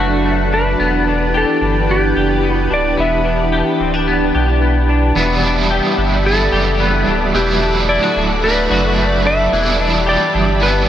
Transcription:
Already playing: sub bass F#1, clean electric guitar E3 A3 D4 F#4, string machine F#3 D4 A4 B4, electric slide guitar F#5
0.25 clean electric guitar A3
0.53 clean electric guitar D4, electric slide guitar B4
0.80 sub bass E1, string machine E3 G4 B4, clean electric guitar B3
1.07 clean electric guitar D4
1.34 clean electric guitar G4, electric slide guitar A4
1.61 sub bass G1, clean electric guitar D4
1.89 clean electric guitar B3, electric slide guitar G4
2.16 sub bass F#1, clean electric guitar G4
2.44 clean electric guitar B3
2.48 electric slide guitar F#4
2.70 sub bass D1, clean electric guitar D4, electric slide guitar D5
2.97 sub bass E1, clean electric guitar B3, string machine D4, electric slide guitar E5
3.25 clean electric guitar D4
3.52 clean electric guitar G4
3.80 sub bass D1, clean electric guitar C4
3.94 clean electric guitar D4
4.08 clean electric guitar B3
4.35 sub bass B1, clean electric guitar G4
4.62 clean electric guitar B3
4.89 clean electric guitar D4
5.15 sub bass E1, overdriven electric guitar E2 B2 E3 G3 D4 E4, clean electric guitar B3, string machine G4 D5 E5 B5
5.42 overdriven electric guitar E3 G3 D4 E4, clean electric guitar D4
5.70 clean electric guitar G4
5.98 sub bass G1, clean electric guitar D4
6.23 overdriven electric guitar E3 G3, clean electric guitar B3, electric slide guitar A4
6.28 overdriven electric guitar D4 E4
6.52 sub bass F#1, clean electric guitar G4
6.80 clean electric guitar B3
7.07 sub bass D1, clean electric guitar D4
7.34 sub bass E1, overdriven electric guitar E2 B2 F#3 A3 D4 E4, clean electric guitar E3, electric slide guitar G4, string machine A4 F#5
7.61 overdriven electric guitar F#3 A3 D4 E4, clean electric guitar D4
7.89 clean electric guitar E4, electric slide guitar D5
8.03 clean electric guitar F#4
8.16 sub bass D1, clean electric guitar D4
8.42 overdriven electric guitar F#3 A3, clean electric guitar A3, electric slide guitar B4
8.47 overdriven electric guitar D4 E4
8.70 sub bass F#1, clean electric guitar F#4
8.98 clean electric guitar A3
9.25 clean electric guitar D4, electric slide guitar E5
9.53 sub bass E1, overdriven electric guitar E2 B2 E3 G3 D4 E4, clean electric guitar E3, string machine G4 E5
9.79 overdriven electric guitar E3 G3 D4 E4, clean electric guitar D4
9.88 electric slide guitar D5
10.06 clean electric guitar G4, electric slide guitar D5
10.34 sub bass G1, clean electric guitar D4
10.60 overdriven electric guitar E3 G3, clean electric guitar B3, electric slide guitar B4
10.65 overdriven electric guitar D4 E4

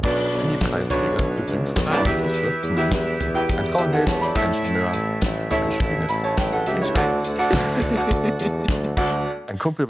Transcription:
0.03 tuba B1, upright piano B2 D4 F#4 B4 D5, kick, crash
0.32 tuba B1, closed hi-hat
0.61 tuba B1, kick, snare, closed hi-hat
0.90 tuba B1, upright piano D4 F#4 B4 C#5, closed hi-hat, floor tom
1.19 tuba B1, kick, closed hi-hat
1.48 tuba C#2, closed hi-hat
1.76 tuba B1, kick, snare, closed hi-hat
1.91 upright piano D4 F#4 B4 D5, snare
2.05 tuba E2, upright piano E3 E4 G4 B4 E5, kick, closed hi-hat, floor tom
2.34 closed hi-hat
2.63 tuba E2, closed hi-hat
2.77 upright piano E4 G4 B4 E5
2.91 tuba E2, kick, snare, closed hi-hat
3.20 tuba E2, closed hi-hat, floor tom
3.34 upright piano E4 G4 B4 G5
3.49 tuba E2, kick, closed hi-hat
3.78 tuba E2, upright piano G4 E5, closed hi-hat
3.92 upright piano A4 F#5
4.07 tuba E2, upright piano C#5 A5, kick, snare, closed hi-hat
4.21 upright piano D5 B5, snare
4.35 upright piano A2 E4 A4 C#5 E5, kick, closed hi-hat
4.64 closed hi-hat
4.93 tuba A1, closed hi-hat
5.22 tuba A1, kick, snare, closed hi-hat
5.51 tuba A1, upright piano E4 A4 C#5 E5, closed hi-hat, floor tom
5.80 tuba A1, kick, closed hi-hat
6.09 tuba A1, upright piano B5, closed hi-hat
6.24 upright piano C#5 A5
6.37 tuba A1, upright piano B4 G5, kick, snare, closed hi-hat
6.52 upright piano A4 F#5
6.66 tuba C#2, upright piano G4 E5, closed hi-hat
6.82 upright piano E4 C#5
6.95 tuba D2, upright piano D3 F#4 A4 D5 F#5, kick, closed hi-hat
7.24 tuba D2, closed hi-hat
7.38 upright piano F#4 A4 D5 F#5
7.53 tuba D2, kick, snare, closed hi-hat
7.82 tuba D2, closed hi-hat, floor tom
7.96 upright piano F#4 A4 D5 F#5
8.11 tuba D2, kick, closed hi-hat
8.39 tuba E2, closed hi-hat
8.68 tuba D2, kick, snare
8.97 upright piano D2 F#4 A4 D5 F#5, tuba D2, kick, crash

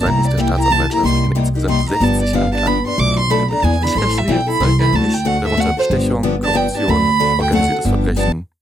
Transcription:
0.05 upright bass C2, steel-string acoustic guitar C3 G3 A#3 E4 G4, violin A#5
0.27 violin D5
0.37 steel-string acoustic guitar C3 G3 A#3 E4 G4, violin G5
0.56 steel-string acoustic guitar A#3 E4 G4
0.60 violin A#5
0.70 steel-string acoustic guitar C3 G3 A#3 E4 G4, violin A5
0.90 steel-string acoustic guitar A#3 E4 G4, violin A#5
1.03 upright bass C2, steel-string acoustic guitar C3 G3 A#3 D#4 G4, violin C6
1.35 steel-string acoustic guitar C3 G3 A#3 D#4 G4
1.55 steel-string acoustic guitar A#3 D#4 G4
1.68 steel-string acoustic guitar C3 G3 A#3 D#4 G4, violin C6
1.89 steel-string acoustic guitar A#3 D#4 G4, violin A#5
2.00 upright bass G1, steel-string acoustic guitar D3 F3 B3 D4 G4, violin A5
2.22 violin D5
2.33 steel-string acoustic guitar D3 F3 B3 D4 G4, violin F5
2.52 steel-string acoustic guitar B3 D4 G4, violin A5
2.66 steel-string acoustic guitar D3 F3 B3 D4 G4, violin B5
2.86 steel-string acoustic guitar B3 D4 G4, violin C6
2.98 upright bass B1, steel-string acoustic guitar B2 F3 A3 D4 A4, violin D6
3.19 violin C6
3.30 steel-string acoustic guitar B2 F3 A3 D4 A4, violin B5
3.51 steel-string acoustic guitar A3 D4 A4, violin A#5
3.63 upright bass E2, steel-string acoustic guitar E3 B3 D4 G#4, violin G#5
3.82 steel-string acoustic guitar B3 D4 G#4, violin B5
3.95 upright bass A1, steel-string acoustic guitar E3 G3 C4 E4 A4, violin C6
4.18 violin E5
4.28 upright bass B1, steel-string acoustic guitar E3 G3 C4 E4 A4, violin G5
4.47 steel-string acoustic guitar C4 E4 A4, violin B5
4.60 upright bass C2, steel-string acoustic guitar E3 G3 C4 E4 A4, violin C6
4.80 steel-string acoustic guitar C4 E4 A4, violin B5
4.92 upright bass D2, steel-string acoustic guitar D3 A3 C4 F#4 A4, violin A5
5.14 violin G5
5.25 steel-string acoustic guitar D3 A3 C4 F#4 A4, violin F#5
5.45 steel-string acoustic guitar C4 F#4 A4, violin E5
5.57 steel-string acoustic guitar D3 A3 C4 F#4 A4, violin F#5
5.77 steel-string acoustic guitar C4 F#4 A4, violin C5
5.90 upright bass G1, steel-string acoustic guitar D3 F3 B3 D4 G4
6.23 steel-string acoustic guitar D3 F3 B3 D4 G4
6.43 steel-string acoustic guitar B3 D4 G4, violin A5
6.53 steel-string acoustic guitar D3 F3 B3 D4 G4, violin G5
6.75 steel-string acoustic guitar B3 D4 G4, violin A5
6.88 upright bass D2, steel-string acoustic guitar D3 A3 C4 F#4 A4, violin B5
7.19 steel-string acoustic guitar D3 A3 C4 F#4 A4
7.39 steel-string acoustic guitar C4 F#4 A4, violin G5
7.52 steel-string acoustic guitar D3 A3 C4 F#4 A4, violin F#5
7.72 steel-string acoustic guitar C4 F#4 A4
7.85 upright bass G1, steel-string acoustic guitar D3 F3 B3 D4 G4
8.16 steel-string acoustic guitar D3 F3 B3 D4 G4, violin A5

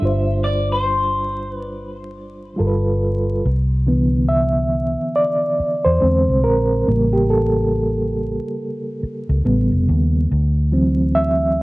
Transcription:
Already playing: reed electric piano G3, clean electric guitar E5
0.00 fingered electric bass G1, reed electric piano D4 F4
0.05 reed electric piano C5
0.44 clean electric guitar D5
0.72 clean electric guitar C5
1.52 clean electric guitar B4
2.56 fingered electric bass G1, reed electric piano G3 F4 A4 A#4
2.67 reed electric piano B4
3.45 fingered electric bass C2
3.87 reed electric piano D3 E3 B3
4.28 reed electric piano E5
5.16 reed electric piano D5
5.60 muted fingered electric bass stroke
5.85 fingered electric bass E2, reed electric piano C5
6.01 fingered electric bass E2, reed electric piano D3 G#3 C4
6.29 fingered electric bass C2
6.44 fingered electric bass A#1, reed electric piano A#4
6.87 fingered electric bass A1, reed electric piano C#3 G3 A#3
7.13 reed electric piano G4
7.30 reed electric piano A4
9.03 muted fingered electric bass stroke
9.29 fingered electric bass C#2
9.44 fingered electric bass A1, reed electric piano C#3 G3 B3
9.72 fingered electric bass F1
9.89 fingered electric bass D#2
10.31 fingered electric bass D2
10.72 reed electric piano E3 F#3 C4
11.15 reed electric piano E5

